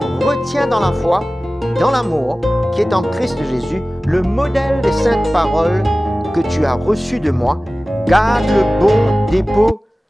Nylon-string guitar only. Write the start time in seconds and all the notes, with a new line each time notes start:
Already playing: C4
0.01 F2 A4
0.21 C5
0.42 C4
0.60 A#4
0.80 A4
1.03 F4
1.21 A4
1.43 F4
1.62 A#2 A#4
1.76 C5
1.89 A4
2.02 A#4
2.43 C5
2.63 F4
2.83 A2
3.03 F#2 A#4
3.23 F2 A4
3.30 A#4
3.37 A4
3.63 A4
4.24 F4
4.44 F2 A4
4.64 F#2
4.83 G#2 A#4
4.98 C5
5.11 G#4
5.24 A#4
5.44 G#4
5.65 G4
5.85 G#4
6.05 G#2
6.24 G2 G4
6.44 F2 A4
6.86 A3
7.67 F2
7.86 F#2
8.07 muted nylon-string guitar stroke
8.27 G#3 C4 G#4
8.33 D#3 G#3 C4 G#4
8.38 D#3 G#3 C4 G#4
8.42 D#3 G#3 C4 G#4
8.47 C3 D#3 G#3 C4 G#4
8.88 C3 D#3 G#3 C4 G#4
9.07 G#3 C4 G#4
9.27 muted nylon-string guitar stroke
9.47 G#3 C4 G#4
9.68 muted nylon-string guitar stroke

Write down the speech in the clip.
retiens dans la foi, dans l'amour qui est en Christ Jésus, le modèle des saintes paroles que tu as reçues de moi, garde le bon dépôt